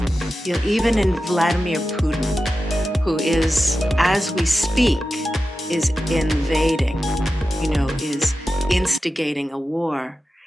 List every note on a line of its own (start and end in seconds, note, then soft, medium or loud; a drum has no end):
0.00 1.55 C#4 medium
0.00 1.97 F#5 medium
0.07 0.29 G#1 loud
0.07 7.71 G#3 medium
0.07 8.83 D#4 medium
0.07 7.71 G#4 medium
0.07 8.98 A#4 medium
0.07 7.71 D#5 loud
0.07 kick loud
0.07 closed hi-hat medium
0.07 crash medium
0.21 8.98 A#4 medium
0.21 cross-stick medium
0.21 clap soft
0.31 open hi-hat loud
0.45 closed hi-hat medium
0.55 kick loud
0.55 clap loud
0.55 closed hi-hat medium
0.75 1.15 G#1 loud
0.75 3.97 G#5 medium
0.75 1.27 A#5 medium
0.75 open hi-hat medium
0.93 closed hi-hat medium
1.03 kick loud
1.03 closed hi-hat medium
1.17 cross-stick medium
1.27 open hi-hat loud
1.41 1.55 G#5 medium
1.41 closed hi-hat medium
1.51 kick loud
1.51 clap loud
1.51 closed hi-hat medium
1.75 open hi-hat medium
1.89 closed hi-hat medium
1.99 kick loud
1.99 closed hi-hat medium
2.13 2.35 G#1 loud
2.13 cross-stick medium
2.13 clap soft
2.23 open hi-hat loud
2.37 2.83 G#1 loud
2.37 2.51 F#5 medium
2.37 closed hi-hat medium
2.47 kick loud
2.47 clap loud
2.47 closed hi-hat medium
2.71 2.80 D#5 medium
2.71 open hi-hat medium
2.85 2.91 D#5 medium
2.85 closed hi-hat medium
2.95 kick loud
2.95 closed hi-hat medium
3.19 open hi-hat loud
3.33 3.55 G#1 loud
3.33 closed hi-hat medium
3.43 kick loud
3.43 clap loud
3.43 closed hi-hat medium
3.57 3.65 G#1 loud
3.57 kick medium
3.57 cross-stick medium
3.67 3.89 A#1 loud
3.67 open hi-hat medium
3.81 3.87 D#5 medium
3.81 8.41 A#5 medium
3.81 closed hi-hat medium
3.91 4.13 G#1 loud
3.91 4.00 D#5 medium
3.91 kick loud
3.91 closed hi-hat medium
4.05 cross-stick medium
4.05 clap soft
4.15 open hi-hat loud
4.29 closed hi-hat medium
4.39 kick loud
4.39 clap loud
4.39 closed hi-hat medium
4.63 4.99 G#1 loud
4.63 5.11 A#5 medium
4.63 open hi-hat loud
4.77 closed hi-hat medium
4.87 kick loud
4.87 closed hi-hat medium
5.01 cross-stick medium
5.11 open hi-hat loud
5.25 5.39 G#5 medium
5.25 closed hi-hat medium
5.35 kick loud
5.35 clap loud
5.35 closed hi-hat medium
5.59 open hi-hat medium
5.73 closed hi-hat medium
5.83 kick loud
5.83 closed hi-hat medium
5.97 6.19 G#1 loud
5.97 cross-stick medium
5.97 clap soft
6.07 open hi-hat loud
6.21 6.67 G#1 loud
6.21 closed hi-hat medium
6.31 kick loud
6.31 clap loud
6.31 closed hi-hat medium
6.55 6.64 A#5 medium
6.55 open hi-hat medium
6.69 6.75 A#5 medium
6.69 closed hi-hat medium
6.79 kick loud
6.79 closed hi-hat soft
6.93 7.15 G#1 medium
7.03 7.71 G#5 medium
7.03 open hi-hat loud
7.17 7.39 G#1 loud
7.17 closed hi-hat medium
7.27 kick loud
7.27 clap loud
7.27 closed hi-hat medium
7.41 7.73 G#1 medium
7.41 kick medium
7.41 cross-stick medium
7.51 open hi-hat loud
7.65 closed hi-hat medium
7.75 7.97 F#1 loud
7.75 8.98 C#4 medium
7.75 8.98 F#4 medium
7.75 kick loud
7.75 closed hi-hat medium
7.89 cross-stick medium
7.89 clap soft
7.99 open hi-hat loud
8.13 closed hi-hat medium
8.20 8.98 F#5 medium
8.20 kick loud
8.20 clap loud
8.20 closed hi-hat soft
8.47 8.83 F#1 loud
8.47 8.95 A#5 medium
8.47 open hi-hat medium
8.61 closed hi-hat medium
8.71 kick loud
8.71 closed hi-hat soft
8.85 cross-stick medium
8.95 open hi-hat loud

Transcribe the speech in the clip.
You know, even in Vladimir Putin, who is, as we speak, is invading, you know, is instigating a war.